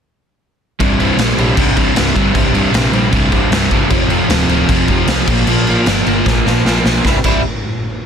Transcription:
0.80 1.08 C1 medium
0.80 0.99 C2 loud
0.80 0.99 G2 loud
0.80 1.00 C3 loud
0.80 kick loud
0.80 crash medium
0.99 1.18 C2 medium
0.99 1.18 G2 medium
0.99 1.19 C3 medium
0.99 crash medium
1.17 1.32 A#1 medium
1.17 1.38 C2 loud
1.17 1.38 G2 loud
1.17 1.39 C3 loud
1.17 snare loud
1.17 crash medium
1.37 1.52 A#1 medium
1.37 1.55 C2 medium
1.37 1.56 G2 medium
1.37 1.56 C3 medium
1.37 crash medium
1.57 1.72 C1 medium
1.57 1.76 C2 loud
1.57 1.76 G2 loud
1.57 1.76 C3 loud
1.57 kick loud
1.57 crash medium
1.76 1.91 C1 loud
1.76 1.95 C2 medium
1.76 1.95 G2 medium
1.76 1.96 C3 loud
1.76 kick loud
1.76 crash medium
1.96 2.11 C1 medium
1.96 2.15 C2 medium
1.96 2.15 G2 medium
1.96 2.15 C3 loud
1.96 snare loud
1.96 crash medium
2.15 2.30 G1 medium
2.15 2.33 C2 medium
2.15 2.34 G2 medium
2.15 2.34 C3 medium
2.15 kick medium
2.15 crash medium
2.34 2.63 C1 medium
2.34 2.53 C2 loud
2.34 2.54 G2 medium
2.34 2.54 C3 loud
2.34 kick loud
2.34 crash medium
2.54 2.71 C2 medium
2.54 2.72 G2 medium
2.54 2.72 C3 medium
2.54 crash medium
2.73 2.88 A#1 medium
2.73 2.92 C2 medium
2.73 2.92 G2 loud
2.73 2.92 C3 loud
2.73 snare loud
2.73 crash medium
2.93 3.08 A#1 medium
2.93 3.10 C2 medium
2.93 3.11 G2 medium
2.93 3.11 C3 medium
2.93 crash medium
3.12 3.27 C1 medium
3.12 3.30 C2 loud
3.12 3.31 G2 loud
3.12 3.31 C3 loud
3.12 kick loud
3.12 crash medium
3.31 3.46 C1 loud
3.31 3.50 C2 medium
3.31 3.50 G2 medium
3.31 3.51 C3 medium
3.31 kick medium
3.31 crash medium
3.51 3.66 C1 medium
3.51 3.70 C2 loud
3.51 3.70 G2 medium
3.51 3.71 C3 loud
3.51 snare loud
3.51 crash medium
3.71 3.85 G1 medium
3.71 3.90 C2 medium
3.71 3.90 G2 medium
3.71 3.90 C3 loud
3.71 kick medium
3.71 crash medium
3.90 4.19 F1 medium
3.90 4.08 F2 medium
3.90 4.09 C3 loud
3.90 4.10 F3 loud
3.90 kick loud
3.90 crash medium
4.10 4.28 F2 medium
4.10 4.29 C3 medium
4.10 4.30 F3 loud
4.10 crash medium
4.29 4.44 D1 medium
4.29 4.48 F2 loud
4.29 4.49 C3 loud
4.29 4.50 F3 loud
4.29 snare loud
4.29 crash medium
4.48 4.63 D1 medium
4.48 4.68 F2 medium
4.48 4.68 C3 medium
4.48 4.69 F3 medium
4.48 crash medium
4.69 4.83 F1 medium
4.69 4.89 F2 loud
4.69 4.89 C3 loud
4.69 4.90 F3 loud
4.69 kick loud
4.69 crash medium
4.88 5.03 F1 medium
4.88 5.08 F2 medium
4.88 5.08 C3 medium
4.88 5.09 F3 medium
4.88 kick medium
4.88 crash medium
5.06 5.21 C2 loud
5.06 5.27 F2 medium
5.06 5.28 C3 loud
5.06 5.27 F3 loud
5.06 snare loud
5.06 crash medium
5.27 5.42 A#1 medium
5.27 5.47 A#2 loud
5.27 5.48 F3 loud
5.27 5.48 A#3 loud
5.27 kick loud
5.27 crash loud
5.47 5.76 A#1 medium
5.47 5.67 A#2 loud
5.47 5.67 F3 loud
5.47 5.68 A#3 loud
5.47 crash medium
5.67 5.86 A#2 medium
5.67 5.86 F3 medium
5.67 5.87 A#3 medium
5.67 crash medium
5.86 6.01 G1 medium
5.86 6.05 A#2 loud
5.86 6.05 F3 loud
5.86 6.06 A#3 loud
5.86 snare loud
5.86 crash medium
6.06 6.21 G1 medium
6.06 6.24 A#2 medium
6.06 6.25 F3 medium
6.06 6.26 A#3 medium
6.06 crash medium
6.26 6.40 A#1 medium
6.26 6.45 A#2 loud
6.26 6.45 F3 loud
6.26 6.46 A#3 loud
6.26 kick loud
6.26 snare medium
6.45 6.60 A#1 medium
6.45 6.65 A#2 medium
6.45 6.65 F3 medium
6.45 6.65 A#3 medium
6.45 snare medium
6.64 6.79 A#1 medium
6.64 6.84 A#2 medium
6.64 6.84 F3 medium
6.64 6.85 A#3 medium
6.64 snare medium
6.85 6.99 B1 medium
6.85 7.04 A#2 medium
6.85 7.04 F3 medium
6.85 7.04 A#3 medium
6.85 snare medium
7.04 7.15 C1 medium
7.04 7.16 C2 medium
7.04 7.17 G2 loud
7.04 7.17 C3 loud
7.04 7.17 G3 medium
7.04 7.17 E4 loud
7.04 kick loud
7.04 snare medium
7.24 7.42 C1 loud
7.24 7.40 C2 medium
7.24 7.40 G2 loud
7.24 7.40 C3 loud
7.24 7.40 G3 loud
7.24 7.41 E4 loud
7.24 kick loud
7.24 crash medium

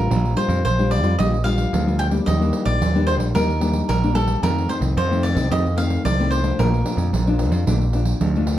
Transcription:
0.00 0.32 G3 medium
0.00 0.32 D4 medium
0.00 0.32 F4 medium
0.00 0.34 A#4 medium
0.10 0.34 A#1 medium
0.10 0.62 A#2 soft
0.10 pandeiro medium
0.25 pandeiro soft
0.36 0.62 G3 medium
0.36 0.63 D4 medium
0.36 0.63 F4 medium
0.36 0.64 C5 medium
0.36 pandeiro medium
0.49 0.61 F2 medium
0.49 pandeiro medium
0.65 1.03 A#1 medium
0.65 1.16 F3 medium
0.65 0.90 C5 medium
0.65 pandeiro medium
0.79 1.01 G3 medium
0.79 1.02 D4 medium
0.79 1.02 F4 medium
0.79 pandeiro soft
0.91 1.18 D5 medium
0.91 pandeiro medium
1.03 1.15 F2 medium
1.03 1.13 G3 medium
1.03 1.14 D4 medium
1.03 1.14 F4 medium
1.03 pandeiro medium
1.18 1.65 A#1 medium
1.18 1.70 A#2 medium
1.18 1.35 G3 medium
1.18 1.35 D4 medium
1.18 1.35 F4 medium
1.18 1.44 D#5 medium
1.18 pandeiro medium
1.34 pandeiro soft
1.44 1.81 G3 medium
1.44 1.82 D4 medium
1.44 1.82 F4 medium
1.44 1.95 F5 medium
1.44 pandeiro medium
1.58 pandeiro medium
1.73 2.19 D2 medium
1.73 2.24 F3 soft
1.73 pandeiro medium
1.87 2.09 G3 medium
1.87 2.09 D4 medium
1.87 2.10 F4 medium
1.87 pandeiro soft
1.99 2.06 G5 medium
1.99 pandeiro medium
2.11 2.39 G3 medium
2.11 2.40 A#3 medium
2.11 2.40 D4 medium
2.11 pandeiro medium
2.26 2.50 D#2 medium
2.26 2.78 D#3 soft
2.26 2.64 D#5 medium
2.26 pandeiro medium
2.41 2.90 G3 medium
2.41 2.91 A#3 medium
2.41 2.91 D4 medium
2.41 pandeiro soft
2.53 pandeiro medium
2.65 2.78 A#1 medium
2.65 3.04 D5 medium
2.65 pandeiro medium
2.81 3.19 D#2 medium
2.81 3.32 A#2 medium
2.81 pandeiro medium
2.95 3.31 G3 medium
2.95 3.31 A#3 medium
2.95 3.32 D4 medium
2.95 pandeiro soft
3.07 3.14 C5 medium
3.07 pandeiro medium
3.19 3.32 A#1 medium
3.19 pandeiro medium
3.34 3.81 D#2 medium
3.34 3.86 D#3 medium
3.34 3.51 G3 medium
3.34 3.51 A#3 medium
3.34 3.51 D4 medium
3.34 3.88 A#4 medium
3.34 pandeiro medium
3.50 pandeiro soft
3.60 3.97 G3 medium
3.60 3.98 A#3 medium
3.60 3.98 D4 medium
3.60 pandeiro medium
3.73 pandeiro medium
3.89 4.35 A#1 medium
3.89 4.41 A#2 medium
3.89 4.15 A#4 medium
3.89 pandeiro medium
4.03 4.12 G3 medium
4.03 4.12 A#3 medium
4.03 4.12 D4 medium
4.03 pandeiro soft
4.14 4.40 G3 medium
4.14 4.41 A#3 medium
4.14 4.41 D4 medium
4.14 4.41 A4 medium
4.14 pandeiro medium
4.27 pandeiro medium
4.43 4.94 F2 medium
4.43 4.66 F2 medium
4.43 4.66 D#3 medium
4.43 4.66 A3 soft
4.43 4.66 C4 medium
4.43 4.68 A#4 medium
4.43 pandeiro medium
4.58 pandeiro soft
4.68 4.95 D#3 medium
4.68 4.95 A3 medium
4.68 4.95 C4 medium
4.68 4.77 C5 medium
4.68 pandeiro medium
4.81 4.94 C2 medium
4.81 pandeiro medium
4.96 5.37 F2 medium
4.96 5.48 C3 medium
4.96 5.23 C5 medium
4.96 pandeiro medium
5.10 5.33 D#3 medium
5.10 5.34 A3 medium
5.10 5.34 C4 medium
5.10 pandeiro soft
5.23 5.51 D5 medium
5.23 pandeiro medium
5.35 5.48 C2 medium
5.35 5.46 D#3 medium
5.35 5.46 A3 medium
5.35 5.46 C4 medium
5.35 pandeiro medium
5.50 6.02 F2 medium
5.50 5.97 F2 medium
5.50 5.67 D#3 medium
5.50 5.67 A3 medium
5.50 5.67 C4 medium
5.50 5.77 D#5 medium
5.50 pandeiro medium
5.67 pandeiro soft
5.76 6.14 D#3 medium
5.76 6.14 A3 medium
5.76 6.14 C4 medium
5.76 6.05 F5 medium
5.76 pandeiro medium
5.90 pandeiro medium
6.05 6.51 C2 medium
6.05 6.56 C3 medium
6.05 6.30 D5 medium
6.05 pandeiro medium
6.19 6.42 D#3 medium
6.19 6.42 A3 medium
6.19 6.42 C4 medium
6.19 pandeiro soft
6.31 6.59 C5 medium
6.31 pandeiro medium
6.43 6.81 F3 medium
6.43 6.81 A3 medium
6.43 6.81 D4 medium
6.43 pandeiro medium
6.59 6.82 A#1 medium
6.59 7.11 A#2 medium
6.59 8.44 A#4 medium
6.59 pandeiro medium
6.74 pandeiro soft
6.85 7.11 F3 medium
6.85 7.11 A3 medium
6.85 7.11 D4 medium
6.85 pandeiro medium
6.97 7.10 F2 medium
6.97 pandeiro medium
7.13 7.51 A#1 medium
7.13 7.65 F2 medium
7.13 pandeiro medium
7.27 7.63 F3 medium
7.27 7.64 D4 medium
7.27 pandeiro soft
7.39 pandeiro medium
7.51 7.64 F2 medium
7.51 pandeiro medium
7.67 8.13 A#1 medium
7.67 8.19 A#2 medium
7.67 7.83 F3 medium
7.67 7.83 A3 medium
7.67 7.84 D4 medium
7.67 pandeiro medium
7.81 pandeiro soft
7.93 8.30 F3 soft
7.93 8.31 D4 medium
7.93 pandeiro medium
8.05 pandeiro medium
8.21 8.58 D2 medium
8.21 8.58 F2 medium
8.21 pandeiro medium
8.36 8.58 F3 medium
8.36 8.58 A3 medium
8.36 8.58 D4 medium
8.36 pandeiro soft
8.47 pandeiro medium

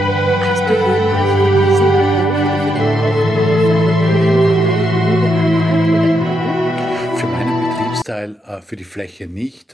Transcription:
0.00 1.10 G2 medium
0.00 2.77 G2 medium
0.00 1.52 D3 soft
0.00 0.67 B4 medium
0.00 0.69 B4 soft
0.00 2.77 F#5 medium
0.00 2.77 G5 medium
0.00 2.77 B5 medium
0.29 2.84 F#3 soft
0.69 1.11 A4 medium
0.69 2.37 B4 soft
1.11 2.84 G2 soft
1.11 1.95 G4 medium
1.53 2.84 D3 soft
1.95 2.84 D4 soft
1.95 2.81 D4 medium
2.38 2.84 B4 soft
2.80 6.17 A2 medium
2.80 4.47 A2 soft
2.80 4.04 A4 medium
2.80 6.17 E5 medium
2.80 6.18 C6 medium
3.23 4.89 E3 soft
3.64 5.33 E4 soft
4.05 4.49 G4 medium
4.05 5.75 C5 soft
4.48 6.25 A2 soft
4.48 5.34 F#4 medium
4.91 6.25 E3 soft
5.33 6.21 E4 medium
5.33 7.11 E4 soft
5.76 6.25 C5 soft
6.21 8.02 B2 soft
6.21 7.09 F#4 medium
6.21 7.01 E5 soft
6.21 7.01 G5 soft
6.21 8.02 B5 soft
6.66 8.02 G3 soft
7.12 8.02 E4 soft
7.12 8.02 E4 medium
7.12 8.02 A5 medium

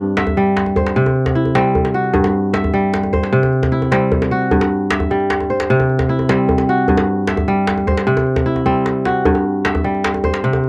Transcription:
0.00 1.01 G2 medium
0.00 0.99 C4 medium
0.00 1.27 D4 medium
0.17 1.20 E5 medium
0.17 djembe slap medium
0.27 djembe slap soft
0.27 djembe tone medium
0.27 djembe bass soft
0.37 1.01 G3 medium
0.37 djembe slap soft
0.47 djembe slap soft
0.57 djembe slap medium
0.66 djembe tone soft
0.76 1.95 C5 medium
0.76 djembe bass medium
0.86 djembe slap medium
0.96 2.19 C3 medium
1.06 djembe slap soft
1.06 djembe tone medium
1.16 djembe slap soft
1.26 djembe slap medium
1.26 djembe bass soft
1.35 2.92 E4 medium
1.45 djembe slap soft
1.45 djembe tone soft
1.55 2.19 G3 medium
1.55 3.35 C4 medium
1.55 djembe slap medium
1.75 djembe bass medium
1.85 djembe slap soft
1.85 djembe tone soft
1.94 2.80 F#4 medium
2.04 djembe slap soft
2.13 3.38 G2 medium
2.13 djembe bass medium
2.24 djembe slap soft
2.24 djembe tone soft
2.53 3.57 E5 medium
2.53 djembe slap medium
2.64 djembe slap soft
2.64 djembe tone soft
2.64 djembe bass soft
2.74 3.38 G3 medium
2.74 djembe slap soft
2.84 djembe slap soft
2.94 djembe slap medium
3.03 djembe tone soft
3.13 4.32 C5 medium
3.13 djembe bass medium
3.23 djembe slap medium
3.33 4.56 C3 medium
3.43 djembe slap soft
3.43 djembe tone medium
3.53 djembe slap soft
3.63 djembe slap medium
3.63 djembe bass medium
3.72 5.29 E4 medium
3.82 djembe slap soft
3.82 djembe tone soft
3.91 4.56 G3 medium
3.91 5.71 C4 medium
3.91 djembe slap medium
4.12 djembe bass medium
4.22 djembe slap medium
4.22 djembe tone soft
4.31 5.17 F#4 medium
4.42 djembe slap soft
4.51 5.75 G2 medium
4.51 djembe bass medium
4.61 djembe slap medium
4.61 djembe tone medium
4.91 5.94 E5 medium
4.91 djembe slap medium
5.00 djembe slap soft
5.00 djembe tone medium
5.00 djembe bass medium
5.10 5.75 G3 medium
5.10 djembe slap soft
5.20 djembe slap soft
5.30 djembe slap medium
5.40 djembe tone soft
5.50 6.69 C5 medium
5.60 djembe slap medium
5.70 6.93 C3 loud
5.80 djembe tone medium
5.89 djembe slap soft
5.99 djembe slap soft
5.99 djembe bass medium
6.09 7.66 E4 medium
6.19 djembe slap soft
6.19 djembe tone soft
6.29 6.93 G3 medium
6.29 8.09 C4 medium
6.29 djembe slap medium
6.49 djembe bass medium
6.58 djembe slap soft
6.58 djembe tone soft
6.69 7.54 F#4 medium
6.78 djembe slap soft
6.88 8.12 G2 medium
6.88 djembe bass medium
6.98 djembe slap medium
6.98 djembe tone medium
7.27 8.31 E5 medium
7.27 djembe slap medium
7.37 djembe slap soft
7.37 djembe tone medium
7.37 djembe bass medium
7.48 8.12 G3 medium
7.67 djembe slap medium
7.78 djembe tone soft
7.87 9.06 C5 medium
7.87 djembe slap soft
7.87 djembe bass medium
7.97 djembe slap medium
8.07 9.30 C3 medium
8.17 djembe slap soft
8.17 djembe tone medium
8.27 djembe slap soft
8.36 djembe slap soft
8.36 djembe bass medium
8.46 10.03 E4 medium
8.46 djembe slap soft
8.56 djembe tone soft
8.66 9.30 G3 medium
8.66 10.46 C4 medium
8.66 djembe bass soft
8.86 djembe slap medium
9.05 9.90 F#4 medium
9.05 djembe slap medium
9.25 10.49 G2 medium
9.25 djembe bass medium
9.35 djembe tone medium
9.65 10.69 E5 medium
9.65 djembe slap medium
9.75 djembe slap soft
9.75 djembe tone medium
9.75 djembe bass medium
9.84 10.49 G3 medium
9.84 djembe slap soft
9.95 djembe slap soft
10.04 djembe slap medium
10.14 djembe tone medium
10.24 10.69 C5 medium
10.24 djembe bass medium
10.34 djembe slap medium
10.44 10.69 C3 medium
10.53 djembe slap soft
10.53 djembe tone medium
10.64 djembe slap soft

